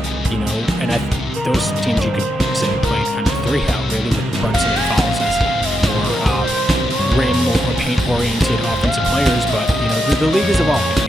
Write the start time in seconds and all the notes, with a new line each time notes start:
Already playing: C2 F2 C3 D#3
0.04 F3 G#3 C4, closed hi-hat
0.24 F3 G#3 C4, kick, closed hi-hat
0.47 D#3 F3 G#3 C4, closed hi-hat
0.68 F3 G#3, kick, snare, closed hi-hat
0.89 C2 F3 G#3 C4, snare, closed hi-hat
0.99 C#2
1.11 C2 C3 D#3 G3, kick, closed hi-hat
1.32 C3 D#3 A#4, closed hi-hat
1.54 G2 C3 D#3 D#5, kick, snare, closed hi-hat
1.76 C3 D#3 G3 A#3, closed hi-hat
1.97 C3 D#3 C4 C5, kick, closed hi-hat
2.19 C3 D#3, closed hi-hat
2.40 C3 D#3 G3 A#3 C5, kick, snare, closed hi-hat
2.61 G2 C3 D#3 C4, snare, closed hi-hat
2.72 C2
2.83 C#2 C#3 G#3 C#4 A#4, kick, closed hi-hat
3.04 C#3 F3 G#3, closed hi-hat
3.25 C#2 C#3 F3 G#3 C#5, kick, snare, closed hi-hat
3.45 C#3 G#3 A#3 C#4, closed hi-hat
3.67 C2 C3 G3 C4, kick, closed hi-hat
3.88 C3 G3 C4, closed hi-hat
4.11 C3 G3 A#3, kick, snare, closed hi-hat
4.31 G2 C3 G3 D#4, snare, closed hi-hat
4.41 A#1
4.54 F1 F3 G#3 C4 F4 F5, kick, crash, tambourine
4.74 F3 G#3 C4 F4 G#5, open hi-hat, tambourine
4.97 A#1 F3 G#3 C4 F4 F5, kick, snare, tambourine
5.19 F3 G#3 C4 F4 F5, open hi-hat, tambourine
5.28 F1
5.40 F3 G#3 C4 F4, kick, tambourine
5.60 F1 F3 G#3 C4 F4, open hi-hat, tambourine
5.64 D#5
5.81 F3 G#3 C4 F4, kick, snare, tambourine
5.86 C5
5.92 A#1
6.03 F3 G#3 C4 F4, open hi-hat, tambourine
6.08 A#4
6.23 C2 C3 D#3 G3 C4 G4, kick, tambourine
6.28 C5
6.45 C3 D#3 G3 C4 G4, open hi-hat
6.49 tambourine
6.67 C2 C3 D#3 G3 C4 G4, kick, snare, tambourine
6.87 C3 D#3 G3 C4 G4, open hi-hat
6.92 C#5, tambourine
6.99 G2
7.08 A#1 A#2 F3 A#3 C#4 F4, kick
7.13 tambourine
7.31 F2 A#2 F3 A#3 C#4 F4, open hi-hat, tambourine
7.47 C5
7.52 A#2 F3 A#3 C#4 F4, kick, snare, tambourine
7.63 C2
7.74 A#2 F3 A#3 C#4 F4
7.78 open hi-hat, tambourine
7.95 F1 F3 G#3 C4 F4, kick
7.99 tambourine
8.17 F3 G#3 C4 F4, tambourine
8.21 open hi-hat
8.38 A#1 F3 G#3 C4 F4, kick, tambourine
8.42 C5, snare
8.60 F3 G#3 C4 F4, open hi-hat
8.64 C5
8.70 F1
8.82 F3 G#3 C4 F4 F5, kick, tambourine
9.02 F1 F3 G#3 C4 F4, open hi-hat, tambourine
9.24 F3 G#3 C4 F4, kick, snare, tambourine
9.35 A#1
9.45 F3 G#3 C4 F4 D#5, open hi-hat, tambourine
9.66 C2 C3 D#3 G3 C4 G4, kick, tambourine
9.71 D#5
9.87 C3 D#3 G3 C4 G4, tambourine
9.91 C3 D#3, open hi-hat
10.09 C2 C3 D#3 G3 C4 G4, kick, snare, tambourine
10.31 C3 D#3 G3 C4 G4 C#5, open hi-hat, tambourine
10.42 F2
10.52 A#1 A#2 F3 A#3 C#4 F4, kick
10.74 F2 A#2 F3 A#3 C#4 F4, open hi-hat, tambourine
10.96 A#2 F3 A#3 C#4 F4, kick, snare, tambourine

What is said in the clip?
you know, and I those teams you could say played kind of three out really with Brunson and Fowles as more uh, rim or, or paint oriented offensive players, but you know the, the league is evolving,